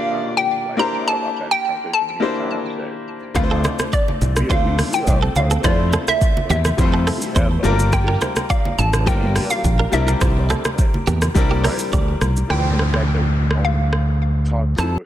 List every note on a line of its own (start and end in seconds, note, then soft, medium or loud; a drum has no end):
0.00 0.77 A#3 medium
0.00 0.77 D4 medium
0.00 0.81 F4 medium
0.00 0.79 G4 medium
0.00 0.80 D5 loud
0.00 0.38 F5 loud
0.37 0.80 G5 loud
0.77 1.72 A#3 medium
0.77 1.73 D4 medium
0.77 1.73 E4 medium
0.77 1.73 G4 medium
0.77 1.74 C5 medium
0.77 1.08 A#5 loud
1.08 1.52 A5 loud
1.51 1.90 G5 loud
1.93 3.03 A5 loud
2.20 3.15 A#3 medium
2.20 3.16 D4 medium
2.20 3.16 E4 medium
2.20 3.16 G4 medium
2.20 3.17 C5 medium
3.34 3.66 D2 loud
3.34 4.30 A3 medium
3.34 4.30 C4 medium
3.34 4.30 D4 medium
3.34 4.31 F4 medium
3.34 3.43 B4 medium
3.34 3.95 F5 loud
3.34 kick loud
3.34 cross-stick loud
3.34 low conga medium
3.34 shaker medium
3.43 4.34 C5 medium
3.51 3.62 C4 medium
3.51 3.61 A4 medium
3.64 3.76 E4 medium
3.64 3.76 C5 medium
3.64 cross-stick medium
3.64 high conga medium
3.64 shaker medium
3.79 cross-stick loud
3.79 high conga medium
3.79 shaker medium
3.93 4.15 F4 medium
3.93 4.15 D5 medium
3.93 4.52 D5 loud
3.93 kick loud
3.93 shaker medium
4.08 high conga medium
4.21 4.42 C2 medium
4.21 low conga medium
4.21 shaker medium
4.36 cross-stick loud
4.36 high conga medium
4.36 shaker medium
4.49 4.81 D2 loud
4.49 5.44 A3 medium
4.49 5.45 C4 medium
4.49 5.45 D4 medium
4.49 4.73 E4 medium
4.49 5.45 F4 medium
4.49 4.72 C5 medium
4.49 5.45 C5 medium
4.49 4.95 F5 loud
4.49 kick loud
4.49 shaker medium
4.79 cross-stick medium
4.79 open hi-hat medium
4.79 high conga medium
4.79 shaker medium
4.93 5.37 G5 loud
4.93 shaker medium
5.07 5.27 C2 loud
5.07 kick medium
5.07 low conga medium
5.07 shaker medium
5.23 5.33 C4 medium
5.23 5.33 A4 medium
5.36 5.56 D2 loud
5.36 5.65 F5 medium
5.36 high conga medium
5.36 shaker medium
5.51 5.62 C4 medium
5.51 5.61 A4 medium
5.51 high conga medium
5.51 shaker medium
5.63 5.95 F2 loud
5.63 6.58 A3 medium
5.63 6.59 C4 medium
5.63 6.59 E4 medium
5.63 5.76 E4 medium
5.63 6.59 F4 medium
5.63 5.76 C5 loud
5.63 6.60 C5 medium
5.63 6.09 D5 loud
5.63 kick loud
5.63 cross-stick loud
5.63 low conga medium
5.63 shaker medium
5.93 6.05 C4 medium
5.93 6.04 A4 medium
5.93 cross-stick medium
5.93 high conga medium
5.93 shaker medium
6.08 6.49 E5 loud
6.08 cross-stick loud
6.08 high conga medium
6.08 shaker medium
6.21 kick loud
6.21 shaker medium
6.37 high conga medium
6.50 6.70 E2 medium
6.50 6.62 A#3 medium
6.50 6.62 G4 medium
6.50 7.61 E5 medium
6.50 low conga medium
6.50 shaker soft
6.65 cross-stick loud
6.65 high conga medium
6.65 shaker medium
6.77 7.09 F2 loud
6.77 6.85 G3 medium
6.77 7.64 C4 medium
6.77 7.64 E4 medium
6.77 7.63 F4 medium
6.77 7.65 C5 medium
6.77 kick loud
6.77 shaker medium
6.84 7.67 A3 medium
6.94 7.04 C4 medium
6.94 7.04 A4 medium
7.07 7.19 C4 medium
7.07 7.19 A4 medium
7.07 cross-stick medium
7.07 open hi-hat medium
7.07 high conga medium
7.07 shaker medium
7.22 shaker medium
7.36 7.56 E2 loud
7.36 7.58 E4 medium
7.36 7.58 C5 medium
7.36 kick medium
7.36 low conga medium
7.36 shaker medium
7.63 8.15 G1 loud
7.63 8.58 G3 medium
7.63 8.59 A#3 medium
7.63 8.59 D4 medium
7.63 8.59 F4 medium
7.63 8.60 A#4 loud
7.63 high conga medium
7.63 shaker medium
7.79 high conga medium
7.79 shaker medium
7.93 8.52 G5 loud
7.93 kick loud
7.93 cross-stick loud
7.93 low conga medium
7.93 shaker medium
8.08 8.19 D4 medium
8.08 8.18 A#4 medium
8.21 8.33 E4 medium
8.21 8.33 C5 medium
8.21 cross-stick medium
8.21 high conga medium
8.21 shaker medium
8.36 cross-stick loud
8.36 high conga medium
8.36 shaker medium
8.50 8.72 F4 medium
8.50 8.72 D5 medium
8.50 8.79 F5 loud
8.50 kick loud
8.50 shaker medium
8.65 high conga medium
8.78 9.08 A1 medium
8.78 9.08 A5 loud
8.78 low conga medium
8.78 shaker medium
8.93 cross-stick loud
8.93 high conga medium
8.93 shaker medium
9.06 9.38 G1 loud
9.06 9.90 G3 medium
9.06 9.93 A#3 medium
9.06 9.91 D4 medium
9.06 9.93 F4 medium
9.06 9.29 F4 medium
9.06 9.92 A#4 medium
9.06 9.29 C5 medium
9.06 9.52 G5 loud
9.06 kick loud
9.06 shaker medium
9.36 cross-stick medium
9.36 open hi-hat medium
9.36 high conga medium
9.36 shaker medium
9.50 9.94 F5 medium
9.50 shaker medium
9.64 9.85 A#1 loud
9.64 kick medium
9.64 low conga medium
9.64 shaker medium
9.79 9.90 D4 medium
9.79 9.90 A#4 medium
9.91 10.13 C2 loud
9.91 10.87 G3 medium
9.91 10.87 C4 medium
9.91 10.88 D4 medium
9.91 10.88 E4 medium
9.91 10.88 A#4 medium
9.91 11.89 E5 medium
9.91 high conga medium
9.91 shaker medium
10.08 10.19 D4 medium
10.08 10.18 A#4 medium
10.08 high conga medium
10.08 shaker medium
10.21 10.52 C2 loud
10.21 10.33 E4 medium
10.21 10.33 C5 loud
10.21 kick loud
10.21 cross-stick loud
10.21 low conga medium
10.21 shaker medium
10.50 10.62 C4 medium
10.50 10.61 A4 medium
10.50 cross-stick medium
10.50 high conga medium
10.50 shaker medium
10.65 cross-stick loud
10.65 high conga medium
10.65 shaker medium
10.78 kick loud
10.78 shaker medium
10.94 high conga medium
11.07 11.27 E2 loud
11.07 11.19 A#3 medium
11.07 11.19 G4 medium
11.07 low conga medium
11.07 shaker medium
11.22 cross-stick loud
11.22 high conga medium
11.22 shaker medium
11.34 11.66 C2 loud
11.34 12.30 G3 medium
11.34 12.30 C4 medium
11.34 12.31 D4 medium
11.34 12.31 E4 medium
11.34 12.31 A#4 loud
11.34 kick loud
11.34 shaker medium
11.51 11.62 A#3 medium
11.51 11.61 G4 medium
11.64 11.76 D4 medium
11.64 11.76 A#4 medium
11.64 cross-stick medium
11.64 open hi-hat medium
11.64 high conga medium
11.64 shaker medium
11.79 shaker medium
11.93 12.13 D2 medium
11.93 12.15 G4 medium
11.93 12.15 D5 medium
11.93 kick loud
11.93 low conga medium
11.93 shaker medium
12.21 12.41 C2 medium
12.21 cross-stick medium
12.21 high conga medium
12.21 shaker medium
12.36 high conga medium
12.36 shaker medium
12.48 14.75 D2 medium
12.48 14.75 E3 medium
12.48 14.73 F3 medium
12.48 14.74 D4 medium
12.48 13.68 G5 medium
12.48 cross-stick medium
12.48 downlifter medium
12.53 12.58 B4 medium
12.59 14.79 C5 medium
12.79 cross-stick medium
12.94 cross-stick medium
13.51 cross-stick medium
13.65 14.82 F5 medium
13.93 cross-stick medium
14.76 14.98 F2 medium
14.76 14.98 F3 medium
14.76 14.98 C4 medium
14.76 14.98 E4 medium
14.76 14.98 A5 loud
14.76 cross-stick medium
14.76 shaker medium
14.81 14.98 A4 medium